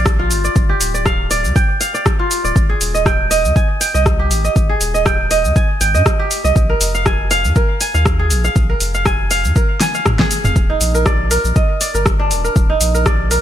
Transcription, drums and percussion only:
0.06 kick loud
0.06 cross-stick loud
0.06 cabasa soft
0.31 open hi-hat medium
0.31 cabasa medium
0.45 cabasa medium
0.56 kick loud
0.56 cabasa soft
0.81 open hi-hat medium
0.81 cabasa loud
0.95 cabasa medium
1.06 kick loud
1.06 cross-stick loud
1.06 cabasa soft
1.31 open hi-hat medium
1.31 cabasa medium
1.45 cabasa medium
1.56 kick loud
1.56 cabasa soft
1.81 open hi-hat medium
1.81 cabasa medium
1.95 cabasa medium
2.06 kick loud
2.06 cross-stick loud
2.06 cabasa soft
2.31 open hi-hat medium
2.31 cabasa loud
2.45 cabasa medium
2.56 kick loud
2.56 cabasa soft
2.81 open hi-hat medium
2.81 cabasa loud
2.95 cabasa medium
3.06 kick loud
3.06 cross-stick loud
3.06 cabasa soft
3.31 open hi-hat medium
3.31 cabasa medium
3.45 cabasa medium
3.56 kick loud
3.56 cabasa soft
3.81 open hi-hat medium
3.81 cabasa medium
3.95 cabasa medium
4.06 kick loud
4.06 cross-stick loud
4.06 cabasa soft
4.31 open hi-hat medium
4.31 cabasa medium
4.45 cabasa medium
4.56 kick loud
4.56 cabasa soft
4.81 open hi-hat medium
4.81 cabasa medium
4.95 cabasa soft
5.06 kick loud
5.06 cross-stick loud
5.06 cabasa soft
5.31 open hi-hat medium
5.31 cabasa medium
5.45 cabasa medium
5.56 kick loud
5.56 cabasa soft
5.81 open hi-hat medium
5.81 cabasa medium
5.95 cabasa soft
6.06 kick loud
6.06 cross-stick loud
6.06 cabasa soft
6.31 open hi-hat medium
6.31 cabasa medium
6.45 cabasa medium
6.56 kick loud
6.56 cabasa soft
6.81 open hi-hat medium
6.81 cabasa medium
6.95 cabasa soft
7.06 kick loud
7.06 cross-stick loud
7.06 cabasa soft
7.31 open hi-hat medium
7.31 cabasa medium
7.45 cabasa medium
7.56 kick loud
7.56 cabasa soft
7.81 open hi-hat medium
7.81 cabasa medium
7.95 cabasa soft
8.06 kick loud
8.06 cross-stick medium
8.06 cabasa soft
8.30 open hi-hat medium
8.30 cabasa medium
8.44 cabasa soft
8.56 kick loud
8.56 cabasa soft
8.80 open hi-hat medium
8.80 cabasa medium
8.94 cabasa soft
9.06 kick loud
9.06 cross-stick loud
9.06 cabasa soft
9.31 open hi-hat medium
9.31 cabasa medium
9.45 cabasa medium
9.56 kick loud
9.56 cabasa soft
9.81 snare medium
9.81 open hi-hat medium
9.81 cabasa medium
9.94 cabasa medium
10.06 kick loud
10.06 cross-stick loud
10.06 mid tom medium
10.06 cabasa soft
10.19 kick medium
10.19 snare medium
10.31 open hi-hat medium
10.31 cabasa medium
10.44 mid tom medium
10.44 cabasa soft
10.56 kick loud
10.56 cabasa soft
10.81 open hi-hat loud
10.81 cabasa medium
10.95 cabasa medium
11.06 kick loud
11.06 cross-stick loud
11.06 cabasa soft
11.31 open hi-hat medium
11.31 cabasa medium
11.45 cabasa medium
11.56 kick loud
11.56 cabasa soft
11.81 open hi-hat medium
11.81 cabasa medium
11.95 cabasa medium
12.06 kick loud
12.06 cross-stick loud
12.06 cabasa soft
12.31 open hi-hat medium
12.31 cabasa medium
12.45 cabasa soft
12.56 kick loud
12.56 cabasa soft
12.81 open hi-hat medium
12.81 cabasa loud
12.95 cabasa medium
13.06 kick loud
13.06 cross-stick loud
13.06 cabasa soft
13.31 open hi-hat medium
13.31 cabasa medium

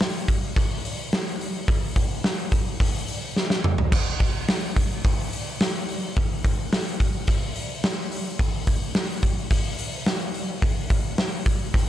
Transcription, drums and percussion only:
0.00 snare loud
0.00 open hi-hat medium
0.28 kick medium
0.28 open hi-hat medium
0.56 kick medium
0.56 open hi-hat medium
0.85 open hi-hat medium
1.13 snare loud
1.13 open hi-hat medium
1.41 open hi-hat medium
1.68 kick loud
1.68 open hi-hat medium
1.96 kick medium
1.96 open hi-hat medium
2.24 snare loud
2.24 open hi-hat medium
2.52 kick medium
2.52 open hi-hat medium
2.80 kick loud
2.80 open hi-hat loud
3.08 open hi-hat medium
3.36 snare medium
3.50 snare medium
3.64 mid tom loud
3.78 floor tom loud
3.92 kick loud
3.92 splash medium
3.92 crash loud
4.20 kick medium
4.20 open hi-hat medium
4.48 snare loud
4.48 open hi-hat medium
4.76 kick medium
4.76 open hi-hat medium
5.05 kick loud
5.05 open hi-hat loud
5.33 open hi-hat medium
5.61 snare loud
5.61 open hi-hat medium
5.89 open hi-hat medium
6.17 kick loud
6.17 open hi-hat medium
6.45 kick medium
6.45 open hi-hat medium
6.72 snare loud
6.72 open hi-hat medium
7.00 kick medium
7.00 open hi-hat medium
7.27 kick medium
7.27 open hi-hat medium
7.56 open hi-hat medium
7.84 snare loud
7.84 open hi-hat medium
8.12 open hi-hat medium
8.39 kick loud
8.39 open hi-hat medium
8.67 kick medium
8.67 open hi-hat medium
8.95 snare loud
8.95 open hi-hat medium
9.23 kick medium
9.23 open hi-hat medium
9.51 kick loud
9.51 open hi-hat loud
9.79 open hi-hat medium
10.06 snare loud
10.06 open hi-hat medium
10.34 open hi-hat medium
10.62 kick loud
10.62 open hi-hat medium
10.90 kick medium
10.90 open hi-hat medium
11.18 snare loud
11.18 open hi-hat medium
11.46 kick medium
11.46 open hi-hat medium
11.74 kick loud
11.74 open hi-hat medium

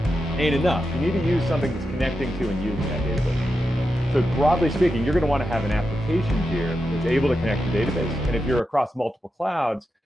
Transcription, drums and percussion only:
0.05 kick loud
0.05 crash medium
0.83 crash medium
1.61 snare loud
1.61 crash medium
2.00 kick medium
2.22 snare soft
2.42 snare medium
2.81 snare medium
2.98 floor tom medium
3.18 kick loud
3.18 crash loud
3.18 crash medium
3.96 crash medium
4.74 snare loud
4.74 crash medium
5.13 kick loud
5.53 crash medium
5.71 kick medium
6.30 kick loud
6.30 crash medium
7.08 crash medium
7.86 snare loud
7.86 crash medium
8.25 kick loud
8.48 snare soft

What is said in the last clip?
ain't enough. You need to use something that's connecting to and using that database. So broadly speaking, you're going to want to have an application tier that's able to connect to the database. And if you're across multiple clouds,